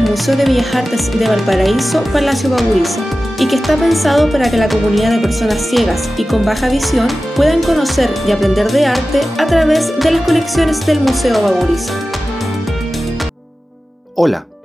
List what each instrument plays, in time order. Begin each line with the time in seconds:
Already playing: analog polysynth A#2 A#3 D4 F4 A#4, string machine A#4 D5 F5 D6, alto saxophone D5
0.06 synth arpeggio sound D5, snare, closed hi-hat
0.19 analog synth bass A#2, synth arpeggio sound F4, snare, closed hi-hat
0.33 synth arpeggio sound D5, snare, closed hi-hat
0.46 analog synth bass A#1, alto saxophone C5, synth arpeggio sound D5, kick, snare, closed hi-hat
0.59 synth arpeggio sound A#4, snare, closed hi-hat
0.73 analog synth bass A#2, synth arpeggio sound F3, snare, closed hi-hat
0.86 alto saxophone A#4, synth arpeggio sound D5, snare, closed hi-hat
0.99 analog synth bass A#1, synth arpeggio sound D4, kick, snare, closed hi-hat
1.12 synth arpeggio sound F3, snare, closed hi-hat
1.25 analog synth bass A#2, analog polysynth A#2 A#3 D4 F4 A#4, alto saxophone G4, synth arpeggio sound D5, snare, closed hi-hat
1.39 synth arpeggio sound F4, snare, closed hi-hat
1.52 analog synth bass A#1, synth arpeggio sound D4, kick, snare, closed hi-hat
1.65 alto saxophone G4, synth arpeggio sound D5, snare, closed hi-hat
1.79 analog synth bass A#2, synth arpeggio sound D4, snare, closed hi-hat
1.92 synth arpeggio sound D5, snare, closed hi-hat
2.05 analog synth bass G1, analog polysynth G2 A#3 D4 G4 A4, synth arpeggio sound G3, string machine A#3 G5 A5 D6, alto saxophone G4, kick, closed hi-hat, crash
2.19 synth arpeggio sound A3, closed hi-hat
2.32 analog synth bass G2, synth arpeggio sound A#3, open hi-hat
2.45 synth arpeggio sound D4, closed hi-hat
2.58 analog synth bass G1, alto saxophone F4, synth arpeggio sound A4, kick, clap, closed hi-hat
2.72 synth arpeggio sound A#3, closed hi-hat
2.85 analog synth bass G2, synth arpeggio sound A3, clap, open hi-hat
2.98 synth arpeggio sound A3, alto saxophone G4, closed hi-hat
3.11 analog synth bass G1, synth arpeggio sound A4, kick, closed hi-hat
3.25 synth arpeggio sound A3, closed hi-hat
3.38 analog synth bass G2, analog polysynth G2 A#3 D4 G4 A4, synth arpeggio sound A#3, alto saxophone G4, open hi-hat
3.51 synth arpeggio sound D4, closed hi-hat
3.64 analog synth bass G1, synth arpeggio sound A4, kick, clap, closed hi-hat
3.78 synth arpeggio sound A#3, alto saxophone A4, closed hi-hat
3.91 analog synth bass G2, synth arpeggio sound A3, open hi-hat
4.04 synth arpeggio sound D4, closed hi-hat
4.18 analog synth bass D#2, analog polysynth D#3 A#3 D#4 F4 A#4, synth arpeggio sound F3, alto saxophone A#4, string machine D#5 F5 D#6, kick, closed hi-hat
4.31 synth arpeggio sound A#3, closed hi-hat
4.44 analog synth bass D#1, synth arpeggio sound D#4, open hi-hat
4.57 synth arpeggio sound F4, closed hi-hat
4.71 analog synth bass D#2, alto saxophone A#4, synth arpeggio sound D#5, kick, clap, closed hi-hat
4.84 synth arpeggio sound D#4, closed hi-hat
4.97 analog synth bass D#1, synth arpeggio sound A#3, open hi-hat
5.11 synth arpeggio sound A#3, alto saxophone A#4, closed hi-hat
5.24 analog synth bass D#2, synth arpeggio sound D#5, kick, closed hi-hat
5.37 synth arpeggio sound A#3, closed hi-hat
5.50 analog synth bass D#1, analog polysynth D#3 A#3 D#4 F4 A#4, synth arpeggio sound D#4, alto saxophone A#4, open hi-hat
5.64 synth arpeggio sound F4, closed hi-hat
5.77 analog synth bass D#2, synth arpeggio sound D#5, kick, clap, closed hi-hat
5.90 synth arpeggio sound D#4, alto saxophone C5, closed hi-hat
6.03 analog synth bass D#1, synth arpeggio sound A#3, open hi-hat
6.17 synth arpeggio sound F4, closed hi-hat
6.30 analog synth bass D2, analog polysynth D3 C4 D4 F4 A4, synth arpeggio sound F3, string machine A4 D5 C6, alto saxophone C5, kick, closed hi-hat
6.43 synth arpeggio sound A3, closed hi-hat
6.57 analog synth bass D1, synth arpeggio sound C4, open hi-hat
6.70 synth arpeggio sound D4, closed hi-hat
6.83 analog synth bass D2, alto saxophone A4, synth arpeggio sound A4, kick, clap, closed hi-hat
6.96 synth arpeggio sound C4, closed hi-hat
7.10 analog synth bass D1, synth arpeggio sound A3, clap, open hi-hat
7.23 synth arpeggio sound A3, alto saxophone C5, closed hi-hat
7.36 analog synth bass D2, synth arpeggio sound A4, kick, closed hi-hat
7.50 synth arpeggio sound A3, closed hi-hat
7.63 analog synth bass D1, analog polysynth D3 C4 D4 F4 A4, synth arpeggio sound C4, alto saxophone C5, open hi-hat
7.76 synth arpeggio sound D4, closed hi-hat
7.89 analog synth bass D2, synth arpeggio sound A4, kick, clap, closed hi-hat
8.03 synth arpeggio sound C4, alto saxophone D5, closed hi-hat
8.16 analog synth bass D1, synth arpeggio sound A3, open hi-hat
8.29 synth arpeggio sound D4, closed hi-hat
8.42 analog synth bass A#1, analog polysynth A#2 A#3 D4 F4 A#4, synth arpeggio sound F3, string machine A#3 D6, alto saxophone D5, kick, closed hi-hat
8.56 synth arpeggio sound A#3, closed hi-hat
8.69 analog synth bass A#2, synth arpeggio sound D4, open hi-hat
8.82 synth arpeggio sound F4, closed hi-hat
8.96 analog synth bass A#1, alto saxophone C5, synth arpeggio sound D5, kick, clap, closed hi-hat
9.09 synth arpeggio sound D4, closed hi-hat
9.22 analog synth bass A#2, synth arpeggio sound A#3, open hi-hat
9.35 synth arpeggio sound A#3, alto saxophone D5, closed hi-hat
9.49 analog synth bass A#1, synth arpeggio sound D5, kick, closed hi-hat
9.62 synth arpeggio sound A#3, closed hi-hat
9.75 analog synth bass A#2, synth arpeggio sound D5, alto saxophone D5, open hi-hat
9.88 synth arpeggio sound F4, closed hi-hat
10.02 analog synth bass A#1, synth arpeggio sound D4, kick, clap, closed hi-hat
10.15 synth arpeggio sound D5, alto saxophone F5, closed hi-hat
10.28 analog polysynth G2 A#3 D4 F4 A#4, analog synth bass A#2, synth arpeggio sound D4, open hi-hat
10.42 synth arpeggio sound D5, closed hi-hat
10.55 analog synth bass G1, analog polysynth G2 A#3 D4 G4 A4, synth arpeggio sound G3, alto saxophone G4, string machine G5 A5, kick, closed hi-hat
10.68 synth arpeggio sound A3, closed hi-hat
10.81 analog synth bass G2, synth arpeggio sound A#3, open hi-hat
10.95 synth arpeggio sound D4, closed hi-hat
11.08 analog synth bass G1, alto saxophone F4, synth arpeggio sound A4, kick, clap, closed hi-hat
11.21 synth arpeggio sound A#3, closed hi-hat
11.34 analog synth bass G2, synth arpeggio sound A3, clap, open hi-hat
11.48 synth arpeggio sound A3, alto saxophone G4, closed hi-hat
11.61 analog synth bass G1, synth arpeggio sound A4, kick, closed hi-hat
11.74 synth arpeggio sound A3, closed hi-hat
11.88 analog synth bass G2, analog polysynth G2 A#3 D4 G4 A4, synth arpeggio sound A#3, alto saxophone G4, open hi-hat
12.01 synth arpeggio sound D4, closed hi-hat
12.14 analog synth bass G1, synth arpeggio sound A4, kick, clap, closed hi-hat
12.27 synth arpeggio sound A#3, alto saxophone A4, closed hi-hat
12.41 analog synth bass G2, synth arpeggio sound A3, open hi-hat
12.54 synth arpeggio sound D4, closed hi-hat
12.67 analog synth bass D#2, analog polysynth D#3 A#3 D#4 F4 A#4, synth arpeggio sound F3, alto saxophone A#4, string machine D#5 F5 D#6, kick, closed hi-hat
12.81 synth arpeggio sound A#3, closed hi-hat
12.94 analog synth bass D#1, synth arpeggio sound D#4, open hi-hat
13.07 synth arpeggio sound F4, closed hi-hat
13.20 analog synth bass D#2, alto saxophone A#4, synth arpeggio sound D#5, kick, clap, closed hi-hat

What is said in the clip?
Museo de Bellas Artes de Valparaíso, Palacio Baburiza, y que está pensado para que la comunidad de personas ciegas y con baja visión puedan conocer y aprender de arte a través de las colecciones del Museo Baburiza. Hola,